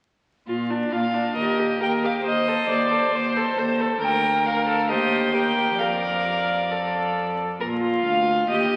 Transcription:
0.48 cello A#2, violin F4
0.70 violin D4
0.92 cello A#2, violin F4 F5
1.14 violin D4
1.36 cello D#2, viola G4, violin A#4 D#5
1.59 violin G4
1.81 cello D#2, violin A#4 G5, viola A#4
2.03 violin G4 F5
2.26 cello D#2, violin C5 D#5, viola C5
2.48 violin A4
2.69 cello D#2, violin C5 D5
2.91 violin A4
3.14 cello D#2, violin C5
3.37 violin A4
3.58 cello D#2, viola A4, violin C5
3.80 violin A4
4.02 cello D2, violin A#4 G5, viola A#4
4.46 violin A#4 F5
4.68 violin A4
4.89 cello D#2, violin G4 D#5, viola C5
5.34 violin G4 G5, viola A#4
5.79 cello F2, violin A#4 F5, viola D5
6.70 violin A4
7.60 cello A#2, viola F4, violin A#4
7.83 violin F4
8.05 cello D2, violin F5
8.50 cello D#2, violin G4 D#5, viola G4

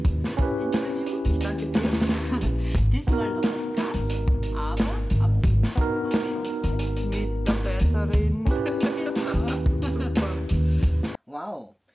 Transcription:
Already playing: tine electric piano C#4 E4 G4 B4
0.05 upright bass D#2, kick, closed hi-hat
0.24 snare
0.37 tine electric piano C#4 E4 G4, kick, closed hi-hat
0.42 tine electric piano B4
0.73 snare, closed hi-hat
1.06 closed hi-hat
1.25 upright bass D#2, closed hi-hat
1.41 closed hi-hat
1.58 closed hi-hat
1.74 snare, closed hi-hat
1.83 snare, closed hi-hat
1.91 snare, closed hi-hat
2.00 snare, closed hi-hat
2.07 snare, closed hi-hat
2.25 closed hi-hat
2.41 upright bass A#1, closed hi-hat
2.75 upright bass G#1, kick, closed hi-hat
3.07 tine electric piano B3 D#4 F#4, kick, closed hi-hat
3.13 tine electric piano A#4
3.43 snare, closed hi-hat
3.77 snare, closed hi-hat
3.94 upright bass G#1, closed hi-hat
4.10 closed hi-hat
4.28 kick
4.43 closed hi-hat
4.77 snare, closed hi-hat
5.10 upright bass G#1, closed hi-hat
5.44 upright bass G#1, kick, closed hi-hat
5.63 snare
5.76 tine electric piano B3 D#4 F#4, kick, closed hi-hat
5.81 tine electric piano A#4
6.11 snare, closed hi-hat
6.45 closed hi-hat
6.63 upright bass G#1, closed hi-hat
6.79 closed hi-hat
6.96 closed hi-hat
7.12 closed hi-hat
7.46 snare, closed hi-hat
7.65 closed hi-hat
7.79 upright bass D#2, closed hi-hat
8.13 upright bass D#2, kick, closed hi-hat
8.45 tine electric piano C#4 E4 G4, kick, closed hi-hat
8.51 tine electric piano B4
8.80 snare, closed hi-hat
9.15 snare, closed hi-hat
9.33 upright bass D#2, closed hi-hat
9.48 closed hi-hat
9.66 kick
9.82 closed hi-hat
10.15 snare, closed hi-hat
10.49 upright bass D#2, closed hi-hat
10.83 upright bass D#2, kick, closed hi-hat
11.03 snare

